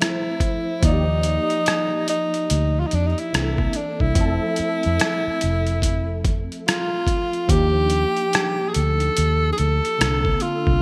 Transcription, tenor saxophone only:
0.01 0.86 E4 medium
0.85 2.08 D#4 medium
2.10 2.81 D#4 medium
2.80 2.88 F4 medium
2.87 2.97 D#4 medium
2.95 3.09 D4 medium
3.07 3.10 D#4 medium
3.07 3.21 D#4 medium
3.19 3.78 E4 medium
3.76 4.03 D4 medium
4.01 6.43 E4 medium
6.67 7.51 F4 medium
7.50 8.70 G4 medium
8.69 8.75 G#4 medium
8.73 9.52 A4 medium
9.52 9.60 G#4 medium
9.58 10.44 A4 loud
10.42 10.81 F4 medium

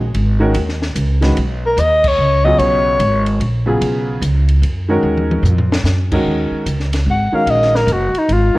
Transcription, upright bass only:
0.00 0.13 A#1 medium
0.15 0.54 G#1 medium
0.55 0.95 D#2 medium
0.96 1.35 C#2 medium
1.37 1.76 B1 medium
1.77 2.17 D#2 medium
2.18 2.58 C#2 medium
2.58 2.98 B1 medium
2.99 3.39 G#1 medium
3.40 3.80 A#1 medium
3.81 4.21 B1 medium
4.21 4.61 C#2 medium
4.62 5.02 F#2 medium
5.03 5.42 D#2 medium
5.43 5.83 F2 medium
5.84 6.24 F#2 medium
6.25 6.49 D#2 medium
6.51 muted upright bass stroke soft
6.66 7.05 C#2 medium
7.06 7.31 G#1 medium
7.32 muted upright bass stroke soft
7.46 7.86 A#1 medium
7.87 8.12 F#1 medium
8.14 muted upright bass stroke soft
8.29 8.54 G#1 medium

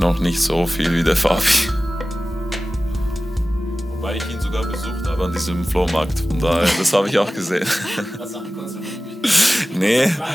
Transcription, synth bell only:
0.85 1.25 F6 loud
1.28 1.48 E6 medium
1.49 1.68 F6 medium
1.69 2.08 E6 loud
4.20 4.60 F6 medium
4.63 4.83 E6 medium
4.83 5.03 F6 medium
5.06 5.45 E6 medium
6.52 6.72 D6 medium
7.57 7.96 F6 medium
8.00 8.19 E6 medium
8.20 8.40 F6 medium
8.40 8.79 E6 loud

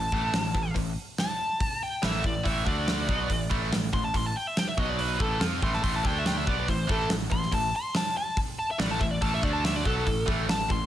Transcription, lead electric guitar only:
0.00 0.74 A5 medium
1.20 1.81 A5 loud
1.83 2.03 G5 medium
2.05 2.25 E5 medium
2.26 2.46 D5 medium
2.48 2.67 E5 medium
2.68 3.49 D5 loud
3.94 4.04 C6 medium
4.05 4.16 A5 medium
4.16 4.26 C6 medium
4.27 4.36 A5 medium
4.36 4.47 G5 medium
4.47 4.58 E5 medium
4.58 4.68 G5 medium
4.68 4.79 E5 medium
4.79 4.89 D#5 medium
4.89 5.00 D5 medium
5.00 5.20 B4 medium
5.21 5.42 A4 medium
5.63 5.74 C6 medium
5.74 5.83 A5 medium
5.84 5.96 C6 medium
5.96 6.05 A5 medium
6.06 6.19 G5 medium
6.19 6.26 E5 medium
6.27 6.37 G5 medium
6.38 6.48 E5 medium
6.48 6.58 D5 medium
6.60 6.69 D5 medium
6.70 6.89 C5 loud
6.91 7.11 A4 loud
7.32 7.52 C6 loud
7.54 7.74 A5 medium
7.76 7.95 C6 loud
7.97 8.16 A5 medium
8.17 8.37 A5 loud
8.59 8.69 A5 loud
8.71 8.80 E5 loud
8.80 8.90 D5 loud
8.91 9.01 A5 loud
9.00 9.11 E5 medium
9.11 9.21 D5 medium
9.22 9.32 A5 loud
9.34 9.44 E5 medium
9.44 9.54 D5 medium
9.53 9.63 A5 medium
9.64 9.76 E5 medium
9.76 9.86 D5 medium
9.86 10.27 A4 loud
10.50 10.70 A5 loud
10.71 10.86 C6 medium

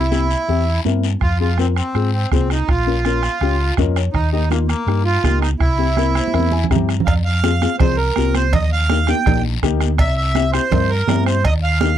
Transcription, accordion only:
0.00 0.81 E4 loud
1.22 1.38 F4 loud
1.40 1.59 F4 medium
1.58 1.66 C4 medium
1.75 2.11 C4 medium
2.12 2.30 C4 medium
2.32 2.49 C4 medium
2.52 2.70 D#4 medium
2.69 3.74 F4 medium
4.13 4.30 D#4 medium
4.32 4.49 D#4 medium
4.50 4.59 A#3 medium
4.68 5.02 A#3 medium
5.05 5.39 F4 loud
5.41 5.49 D#4 medium
5.60 6.66 E4 loud
7.06 7.14 F5 medium
7.25 7.76 F5 medium
7.79 7.96 C5 loud
7.97 8.35 A#4 medium
8.35 8.52 C5 medium
8.54 8.70 D#5 loud
8.72 9.09 F5 loud
9.09 9.42 G5 loud
9.99 10.15 E5 loud
10.16 10.51 E5 medium
10.52 10.90 C5 loud
10.90 11.24 A#4 medium
11.26 11.43 C5 medium
11.46 11.54 D#5 loud
11.63 11.97 F5 loud

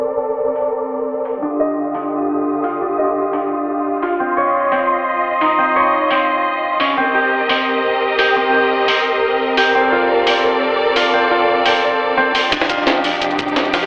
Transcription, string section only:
0.00 1.38 C4 medium
0.00 1.40 A4 medium
0.00 1.38 A#4 medium
0.00 1.40 D5 medium
1.42 4.17 D3 medium
1.42 6.93 F4 medium
1.42 4.17 G4 medium
1.42 4.17 D#6 medium
4.20 6.94 D#5 medium
4.20 6.94 C6 medium
6.97 12.48 C4 medium
6.97 9.72 G4 medium
6.97 12.48 A#4 medium
6.97 9.72 D#5 medium
9.75 12.49 A4 medium
9.75 12.49 D5 medium
12.52 13.87 F3 medium
12.52 13.87 D4 medium
12.52 13.87 D#4 medium
12.52 13.87 G4 medium

